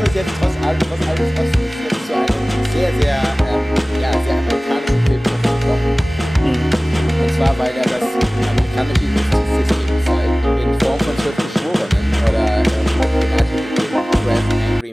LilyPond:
<<
  \new Staff \with { instrumentName = "Tine electric piano" } { \time 4/4 \key des \major \tempo 4 = 81 r8 <des' ees' ges'>4 <bes c' bes'>4~ <bes c' bes'>16 <bes c' ges'>4~ <bes c' ges'>16 | r8 <c' ees' aes'>4 <c' ees' f'>8 <bes des' aes'>4~ <bes des' aes'>16 <bes des' aes'>8. | r8 <des' ees' ges'>4 <bes c' bes'>4~ <bes c' bes'>16 <bes c' ges'>4~ <bes c' ges'>16 | r8 <c' ees' aes'>4 <c' ees' f'>8 <bes des' aes'>8 <bes des' bes'>8 r4 |
r8 <c' ees' f'>4 <c' ees' bes'>4~ <c' ees' bes'>16 <c' ees' f'>4~ <c' ees' f'>16 | }
  \new Staff \with { instrumentName = "Upright bass" } { \clef bass \time 4/4 \key des \major ees,2 r4 aes,,4 | des,2 r8 bes,,8 bes,,4 | ees,2 r4 aes,,4 | des,2 bes,,4 r4 |
des,2 r4 aes,,4 | }
  \new DrumStaff \with { instrumentName = "Drums" } \drummode { \time 4/4 <bd cymr>16 sn16 <bd cymr>16 cymr16 <cymr sn>16 sn16 cymr16 cymr16 <bd cymr>16 cymr16 <cymr sn>8 <cymr sn>16 sn16 cymr8 | <bd cymr>16 sn16 <bd cymr>8 <cymr sn>16 cymr16 cymr8 cymr8 cymr16 bd16 <cymr sn>16 <cymr sn>16 cymr8 | <bd cymr>16 sn16 <bd cymr>16 cymr16 <cymr sn>16 sn16 cymr16 cymr16 <bd cymr>16 cymr16 <cymr sn>8 <cymr sn>16 sn16 <bd cymr>16 cymr16 | <bd cymr>16 sn16 <bd cymr>8 <cymr sn>16 cymr16 cymr8 r8 <cymr sn>16 <cymr sn>16 sn16 sn16 sn16 sn16 |
<bd cymr>16 sn16 <bd cymr>16 cymr16 <cymr sn>16 sn16 cymr16 cymr16 <bd cymr>16 cymr16 <cymr sn>8 <cymr sn>16 sn16 cymr8 | }
>>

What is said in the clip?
uns jetzt trotz, all, trotz all des Ostens jetzt zu einem sehr, sehr, ähm, ja, sehr amerikanischen Film trotzdem kommen. Mhm. Und zwar, weil er das amerikanische Justizsystem zeigt, in Form von zwölf Geschworenen oder äh, Originaltitel eben 12 Angry